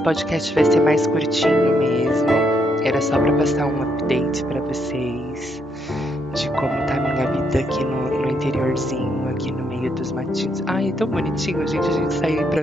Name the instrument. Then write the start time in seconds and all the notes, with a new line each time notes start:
upright piano
Already playing: G2 G3 A#3 D4 G4 A#4 G5
0.16 D5
0.57 A2 A3 D4 F4 A4
1.42 F3 A3 D4 E4 A4 E5
2.06 D4 D5
2.28 A2 E4 A4 C#5 E5
2.92 C#4 C#5
3.14 D2 D4 F4 A4 D5
4.01 F3 A3 D4
5.89 D2
6.33 A2 D5
6.54 E5
6.62 F5
6.71 E5
6.79 D3 F5
6.87 E5
6.95 F5
7.05 E5
7.24 F3 D5
7.68 A3 C5
8.11 D3 A4
8.54 C2 E4 G4 C5
8.99 G2
9.42 C3
9.85 E3
10.28 G3
10.70 C3
11.13 D2
11.54 A2 A#4
11.75 F4 A4 C5
11.97 D3
12.37 F3 D5